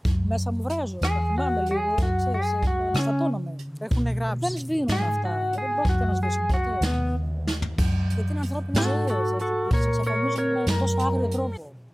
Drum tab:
CC |------------------------|------------------------|x-----------------------|
HH |x---x-x---x-x---x-x---x-|x---x-x---x-x---x-x-----|--x-x-x-x-x-x-x-x-x-x-x-|
SD |------r-----------r-----|------o-----------o---o-|------o-----------o-----|
FT |------------------------|-----------------------o|------------------------|
BD |o-----------o---o-------|o-----------o---o-------|o-----------o-----------|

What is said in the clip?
μέσα μου βράζω, τα θυμάμαι λίγο, ξέρεις, ε, αναστατώνομαι. Έχουν γράψει. Δεν σβήνουν αυτά, δεν πρόκειται να σβήσουν ποτέ. Γιατί είναι ανθρώπινες ζωές, έτσι, που τις εξαφανίζουν με τόσο άγριο τρόπο.